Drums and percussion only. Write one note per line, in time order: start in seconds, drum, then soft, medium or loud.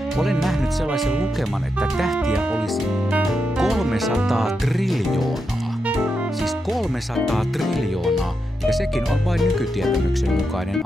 0.11 hi-hat pedal medium
0.11 ride medium
0.42 snare medium
0.42 ride medium
1.01 hi-hat pedal medium
1.01 ride medium
1.32 snare soft
1.46 ride medium
1.90 hi-hat pedal medium
1.90 ride medium
2.21 kick medium
2.35 ride medium
2.80 hi-hat pedal medium
2.80 ride medium
3.11 ride soft
3.25 snare soft
3.25 ride medium
3.56 kick medium
3.56 ride soft
3.70 hi-hat pedal medium
3.70 ride medium
4.01 ride medium
4.15 ride medium
4.60 hi-hat pedal medium
4.60 ride medium
4.90 snare medium
4.90 ride soft
5.05 ride medium
5.20 snare soft
5.35 snare soft
5.49 hi-hat pedal medium
5.49 ride medium
5.94 ride medium
6.39 hi-hat pedal medium
6.39 ride medium
6.69 snare soft
6.69 ride medium
6.83 ride medium
7.28 hi-hat pedal medium
7.28 ride medium
7.59 snare soft
7.59 ride soft
7.73 ride medium
8.04 ride soft
8.17 hi-hat pedal medium
8.17 ride medium
8.61 ride medium
9.06 hi-hat pedal medium
9.06 ride medium
9.36 snare soft
9.50 ride medium
9.65 snare soft
9.81 snare soft
9.94 hi-hat pedal medium
9.94 ride medium
10.25 ride soft
10.39 ride medium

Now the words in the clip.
Olen nähnyt sellaisen lukeman, että tähtiä olisi 300 triljoonaa. Siis 300 triljoonaa, ja sekin on vain nykytietämyksen mukainen